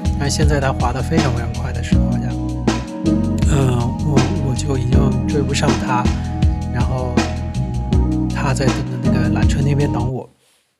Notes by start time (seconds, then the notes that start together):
Already playing: E3 F#3 G#3 B3 D#4 D#5 F#5 G#5
0.05 E1, kick, closed hi-hat
0.24 closed hi-hat
0.42 kick, closed hi-hat
0.62 closed hi-hat
0.80 kick, closed hi-hat
0.99 E1, closed hi-hat
1.17 snare, closed hi-hat
1.36 closed hi-hat
1.54 E1, closed hi-hat
1.74 closed hi-hat
1.91 B1 F#3 A#3 C#4 D#4 C#5 A#5 B5, kick, closed hi-hat
2.12 closed hi-hat
2.30 closed hi-hat
2.49 closed hi-hat
2.68 snare, closed hi-hat
2.87 closed hi-hat
3.03 F#1 E3 G#3 A#3 D#4 D#5 G#5, closed hi-hat
3.24 closed hi-hat
3.42 kick, closed hi-hat
3.62 closed hi-hat
3.80 closed hi-hat
3.99 F#1, closed hi-hat
4.17 snare, closed hi-hat
4.36 closed hi-hat
4.55 F#1, closed hi-hat
4.74 closed hi-hat
4.91 E1 F#3 G#3 B3 D#4 D#5 F#5, kick, closed hi-hat
5.11 closed hi-hat
5.30 closed hi-hat
5.49 closed hi-hat
5.67 snare, closed hi-hat
5.87 closed hi-hat
6.05 E1, kick, snare, closed hi-hat
6.24 closed hi-hat
6.42 kick, closed hi-hat
6.61 closed hi-hat
6.80 kick, closed hi-hat
6.98 E1, closed hi-hat
7.17 snare, closed hi-hat
7.36 closed hi-hat
7.54 B1, closed hi-hat
7.74 B1, closed hi-hat
7.91 B1 F#3 A#3 C#4 D#4 C#5 A#5 B5, kick, closed hi-hat
8.11 closed hi-hat
8.30 closed hi-hat
8.49 closed hi-hat
8.67 snare, closed hi-hat
8.86 closed hi-hat
9.03 F#1 E3 G#3 A#3 D#4 D#5 G#5, closed hi-hat
9.24 closed hi-hat
9.43 kick, closed hi-hat
9.61 closed hi-hat
9.80 closed hi-hat
9.99 F#1, closed hi-hat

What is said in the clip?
但现在他滑得非常非常快的情况下，嗯，我我就已经追不上他，然后嗯，他在等的那个缆车那边等我，